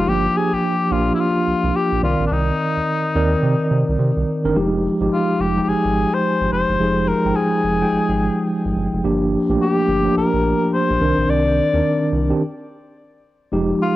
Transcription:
Already playing: cor anglais F4
0.07 analog synth bass G1, tine electric piano F3 A#3 D4 G4, cor anglais G4
0.37 cor anglais G#4
0.52 analog synth bass A#1, cor anglais G4
0.91 analog synth bass A#1, tine electric piano F3 A#3 D4 F4, cor anglais F4
1.15 cor anglais E4
1.20 cor anglais F4
1.47 analog synth bass C2
1.64 analog synth bass C2
1.76 cor anglais G4
1.92 analog synth bass A#1
2.03 analog synth bass C2, tine electric piano D#3 C4 A#4 D5, cor anglais F4
2.20 analog synth bass A#1
2.27 cor anglais D4
2.31 analog synth bass C2, cor anglais D#4
2.77 analog synth bass D#2
3.15 analog synth bass D#2, tine electric piano D#3 C4 A#4 D5
3.43 analog synth bass C3
3.71 analog synth bass C3
3.89 analog synth bass C2
3.99 analog synth bass C3
4.17 analog synth bass C2
4.44 analog synth bass G1, tine electric piano D#3 C4 D4 A#4
4.55 analog synth bass F1, tine electric piano F3 G#3 D#4 G4
5.00 analog synth bass G#1, tine electric piano F3 G#3 D#4 G4
5.13 cor anglais F4
5.39 analog synth bass F1, cor anglais G4
5.57 tine electric piano F3 G#3 D#4 G5
5.62 cor anglais G4
5.67 analog synth bass G#1, cor anglais G#4
5.85 analog synth bass G#1
6.14 cor anglais C5
6.41 analog synth bass G#1
6.52 analog synth bass F1, cor anglais C5
6.69 analog synth bass G1
6.79 analog synth bass F1, tine electric piano F3 G#3 D#4 G#4
7.08 cor anglais A#4
7.25 analog synth bass G#1, tine electric piano F3 G#3 D#4 G5
7.36 cor anglais G#4
7.64 analog synth bass F1
7.81 tine electric piano F3 G#3 D#4 G5
7.91 analog synth bass G#1
8.09 analog synth bass G#1
8.65 analog synth bass G#1
8.76 analog synth bass G1
8.93 analog synth bass F1
9.04 analog synth bass G1, tine electric piano F3 A#3 D4 G4
9.49 analog synth bass A#1, tine electric piano F3 A3 D4 G4
9.56 tine electric piano A#3
9.62 cor anglais G4
9.88 analog synth bass G1
10.05 tine electric piano F3 A#3 D4 G4
10.16 analog synth bass A#1, cor anglais A#4
10.33 analog synth bass A#1
10.74 cor anglais C5
10.90 analog synth bass A#1
11.00 analog synth bass C2, tine electric piano D#3 C4 D4 A#4
11.18 analog synth bass A#1
11.28 analog synth bass C2, cor anglais D5
11.73 analog synth bass D#2, tine electric piano D#3 C4 D4 A#4
12.12 analog synth bass C2
12.29 tine electric piano D#3 C4 D4 G4
13.52 analog synth bass F1, tine electric piano F3 G#3 D#4 G4
13.83 cor anglais F4

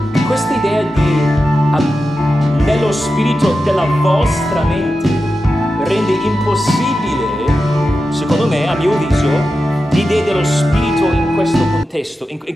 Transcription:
Already playing: clean electric guitar A3 B3 E4 A4, transistor combo organ B3 E4 A4 E5
0.13 fingered electric bass A1, clean electric guitar A3 B3 E4 A4, flute A5, snare, open hi-hat
0.55 fingered electric bass A1
0.95 fingered electric bass D2, clean electric guitar D3 A3 D4 F4 A4, transistor combo organ F4 D5, flute A5, kick, open hi-hat
1.37 fingered electric bass D2, kick
1.77 fingered electric bass A1, flute G#5, snare, open hi-hat
2.17 fingered electric bass D2, clean electric guitar D3 A3 D4 F4 A4
2.40 snare
2.58 fingered electric bass D2, clean electric guitar D3 A3 D4 F4 A4, transistor combo organ A4 A5, kick, open hi-hat
3.00 fingered electric bass D2, flute B5
3.41 fingered electric bass F2, flute C6, snare, open hi-hat
3.63 snare
3.81 fingered electric bass D2, clean electric guitar D3 A3 D4 F4 A4
4.21 fingered electric bass E1, clean electric guitar E3 G#3 B3 E4 G#4, transistor combo organ E4 G#4 B4 G#5, flute B5, kick, open hi-hat
4.63 flute G#5, kick
5.03 fingered electric bass G#1, snare, open hi-hat
5.43 fingered electric bass A1, clean electric guitar A3 B3 E4 A4, transistor combo organ A4 A5, flute A5, kick
5.85 fingered electric bass A1, flute B5, open hi-hat
6.24 fingered electric bass G#1
6.66 fingered electric bass A1, clean electric guitar A3 B3 E4 A4, snare, open hi-hat
7.06 fingered electric bass C2
7.46 fingered electric bass D2, clean electric guitar D3 F3 A3 D4 A4, transistor combo organ F4 D5, kick, open hi-hat
7.88 fingered electric bass D2, kick
8.28 fingered electric bass A1, flute D5, snare, open hi-hat
8.69 fingered electric bass D2, clean electric guitar D3 F3 A3 D4 A4, flute E5
8.91 snare
9.10 fingered electric bass D2, clean electric guitar D3 F3 A3 D4 A4, transistor combo organ A4, flute F5, kick, open hi-hat
9.50 fingered electric bass D2, flute E5
9.91 fingered electric bass F2, flute F5, snare, open hi-hat
10.13 snare
10.31 fingered electric bass D2, clean electric guitar D3 F3 A3 D4 A4
10.72 fingered electric bass E1, clean electric guitar E3 B3 E4 G#4, transistor combo organ G#3 E4 B4 B5, flute G#5, kick, open hi-hat
11.13 kick
11.53 fingered electric bass G#1, flute A5, snare, open hi-hat

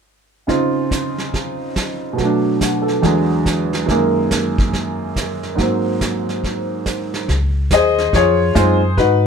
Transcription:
0.47 upright piano C#3 C4 D#4 F4, brush sweep, kick, snare
0.91 kick, snare, hi-hat pedal
1.18 snare
1.34 brush sweep, kick, snare
1.76 kick, snare, hi-hat pedal
2.13 upright piano B2
2.17 upright piano F#3 A3, brush sweep, kick, snare
2.24 upright piano D4
2.61 upright piano F#4, kick, snare, hi-hat pedal
2.82 upright piano A4
2.88 snare
3.03 upright piano E2 D3 F#3 G#3, brush sweep, kick, snare
3.46 kick, snare, hi-hat pedal
3.73 snare
3.86 upright piano F#2 D#3 G#3, brush sweep, kick, snare
3.91 upright piano A#3
4.31 kick, snare, hi-hat pedal
4.58 kick, snare
4.73 brush sweep, kick, snare
5.16 kick, snare, hi-hat pedal
5.43 snare
5.55 upright piano G#2 F#3 A#3, brush sweep, kick, snare
5.61 upright piano C4
6.01 kick, snare, hi-hat pedal
6.29 snare
6.44 brush sweep, kick, snare
6.86 kick, snare, hi-hat pedal
7.14 snare
7.28 upright bass C#2, brush sweep, kick, snare
7.71 upright bass D#2, upright piano G#4 C5 D#5, kick, snare, hi-hat pedal
7.98 snare
8.13 upright bass F2, upright piano F4 G#4 C#5, brush sweep, kick, snare
8.55 upright bass F#2, upright piano G#3 C4 D#4 F4 C5, kick, snare, hi-hat pedal
8.97 upright bass G#2, upright piano D#4 F#4 B4, brush sweep, kick, snare

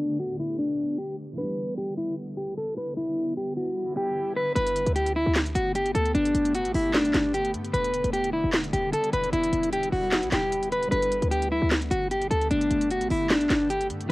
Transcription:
Already playing: ambient pad D3 A3 B3 G4, felt piano G3 D4 A4 B4, clean electric guitar D4
0.19 clean electric guitar F#4
0.40 clean electric guitar E4
0.59 clean electric guitar D4
0.98 clean electric guitar G4
1.33 felt piano E3 B3
1.38 ambient pad D3 G3 E4, felt piano D4, clean electric guitar B4
1.42 felt piano G3
1.78 clean electric guitar G4
1.97 clean electric guitar E4
2.37 clean electric guitar G4
2.58 clean electric guitar A4
2.78 clean electric guitar B4
2.97 clean electric guitar E4
3.37 clean electric guitar G4
3.57 clean electric guitar F#4
3.97 clean electric guitar G4
4.36 clean electric guitar B4
4.55 808-style bass G1, ambient pad D3 A3 B3 G4, clean electric guitar B4, closed hi-hat
4.67 closed hi-hat
4.76 closed hi-hat
4.86 808-style bass D2, closed hi-hat
4.96 clean electric guitar G4, closed hi-hat
5.06 closed hi-hat
5.16 clean electric guitar E4
5.26 808-style bass D2
5.35 snare, clap, closed hi-hat
5.46 closed hi-hat
5.55 808-style bass G1, clean electric guitar F#4, closed hi-hat
5.75 clean electric guitar G4, closed hi-hat
5.86 closed hi-hat
5.95 808-style bass D2, clean electric guitar A4, closed hi-hat
6.06 closed hi-hat
6.15 808-style bass G1, clean electric guitar D4, closed hi-hat
6.25 closed hi-hat
6.35 808-style bass F#1, closed hi-hat
6.45 closed hi-hat
6.55 clean electric guitar F#4, closed hi-hat
6.65 808-style bass A1, closed hi-hat
6.74 808-style bass G1, clean electric guitar E4, open hi-hat
6.94 clean electric guitar D4, snare, clap, closed hi-hat
7.05 closed hi-hat
7.14 808-style bass G1, snare, clap, closed hi-hat
7.34 clean electric guitar G4, closed hi-hat
7.45 closed hi-hat
7.54 808-style bass G2, closed hi-hat
7.65 closed hi-hat
7.73 808-style bass E1, ambient pad G3 E4, clean electric guitar B4, closed hi-hat
7.84 closed hi-hat
7.94 closed hi-hat
8.04 808-style bass E1, closed hi-hat
8.13 clean electric guitar G4, closed hi-hat
8.24 closed hi-hat
8.33 clean electric guitar E4
8.44 808-style bass E1
8.53 snare, clap, closed hi-hat
8.64 closed hi-hat
8.73 808-style bass E1, clean electric guitar G4, closed hi-hat
8.93 clean electric guitar A4, closed hi-hat
9.04 closed hi-hat
9.13 808-style bass E1, clean electric guitar B4, closed hi-hat
9.24 closed hi-hat
9.33 808-style bass E1, clean electric guitar E4, closed hi-hat
9.43 closed hi-hat
9.53 808-style bass E1, closed hi-hat
9.63 closed hi-hat
9.73 clean electric guitar G4, closed hi-hat
9.83 closed hi-hat
9.92 808-style bass E1, clean electric guitar F#4, open hi-hat
10.12 snare, clap, closed hi-hat
10.23 808-style bass B1, closed hi-hat
10.32 808-style bass E1, clean electric guitar G4, snare, clap, closed hi-hat
10.52 closed hi-hat
10.63 closed hi-hat
10.72 clean electric guitar B4, closed hi-hat
10.83 closed hi-hat
10.87 felt piano G3 D4, clean electric guitar B4
10.92 808-style bass G1, ambient pad D3 A3 G4, felt piano A4, closed hi-hat
10.97 felt piano B4
11.02 closed hi-hat
11.12 closed hi-hat
11.22 808-style bass D2, closed hi-hat
11.31 clean electric guitar G4, closed hi-hat
11.42 closed hi-hat
11.52 clean electric guitar E4
11.62 808-style bass D2
11.71 snare, clap, closed hi-hat
11.82 closed hi-hat
11.91 808-style bass G1, clean electric guitar F#4, closed hi-hat
12.11 clean electric guitar G4, closed hi-hat
12.22 closed hi-hat
12.31 808-style bass D2, clean electric guitar A4, closed hi-hat
12.41 closed hi-hat
12.51 808-style bass G1, clean electric guitar D4, closed hi-hat
12.61 closed hi-hat
12.71 808-style bass F#1, closed hi-hat
12.81 closed hi-hat
12.90 clean electric guitar F#4, closed hi-hat
13.01 808-style bass A1, closed hi-hat
13.10 808-style bass G1, clean electric guitar E4, open hi-hat
13.30 clean electric guitar D4, snare, clap, closed hi-hat
13.41 closed hi-hat
13.50 808-style bass G1, snare, clap, closed hi-hat
13.70 clean electric guitar G4, closed hi-hat
13.81 closed hi-hat
13.90 808-style bass G2, closed hi-hat
14.00 closed hi-hat
14.06 felt piano E3

